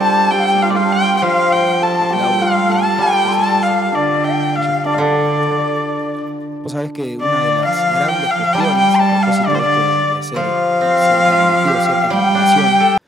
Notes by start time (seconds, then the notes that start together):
Already playing: G3 C4 D4 F4 G4 A4
0.02 A5
0.31 G3 G4 G5
0.40 F5
0.47 G5
0.62 F4 F5
0.70 D5
0.75 F4 F5
0.85 A5
0.92 G5
1.15 G4 G5
1.22 F3 F4 F5
1.52 G5
1.82 A4 A5
2.09 G3 G4 A5
2.13 G5
2.41 F4 F5
2.69 A4 A5
2.98 G3 G4 G5
3.03 G3 G5
3.27 A4 C6
3.33 A5
3.63 F5
3.92 D3 D4 D5
4.24 G5
4.50 G5
4.55 F5
4.85 D3 D4 D5
4.94 D3 F5
5.00 D3 D4 D5
7.20 D3 D5
7.65 F3 F5
8.08 G5
8.31 F3 F5
8.53 G3 G5 A5
8.60 A5
8.64 G5
8.77 G5
8.96 A5 C6
9.02 A5
9.20 F5 G5
9.25 F5
9.46 D3 D5
9.55 C5 D5
9.61 D3 D5
10.35 F3 F5
10.81 C4
11.25 F4
11.67 G4 F5
12.10 G3 G5
12.16 G5
12.35 D4
12.58 G4
12.80 A4